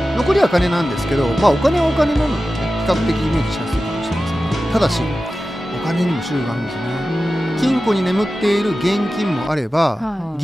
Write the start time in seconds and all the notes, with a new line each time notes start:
Already playing: C#2 E3 G#3 C#4 E4 F#5
0.18 G#3 C#4 E4, crash
0.58 C#3 E3 G#3 C#4 E4 E5, kick, crash
0.96 G#1 G#3 C#4 E4, crash
1.36 C#2 E3 G#3 C#4 E4, snare, crash
1.75 G#3 C#4 E4 E5, crash
2.15 A1 A2 E3 A3 C#4 E4, kick, crash
2.55 A3 C#4 E4, crash
2.94 E3 A3 C#4 E4, snare, crash
3.33 A3 C#4 E4, kick, crash
3.73 A2 E3 A3 C#4 E4, kick, crash
4.11 E2 A3 C#4 E4 C#5, crash
4.51 A1 E3 A3 C#4 E4, snare, crash
4.91 A3 C#4 E4, crash
4.96 B4
5.30 F#2 C#3 F#3 A3 C#4 F#4 E5
5.71 F#3 A3 C#4 F#4
6.09 F#2 C#3 F#3 A3 C#4 F#4 F#5
6.29 F#3 A3 C#4 F#4
6.49 muted overdriven electric guitar stroke
6.68 F#3 A3 C#4 F#4
6.89 F#5
7.09 F#3 A3 C#4 F#4
7.28 F#3 A3 C#4 F#4
7.67 F#2 C#3 F#3 A3 C#4 F#4 E5
8.07 F#3 A3 C#4 F#4
8.26 F#3 A3 C#4 F#4
8.45 B2 F#3 A3 D#4 F#4 D#5
8.85 F#3 A3 D#4 F#4
9.23 B2 F#3 A3 D#4 F#4 D#5
9.43 D#4 F#4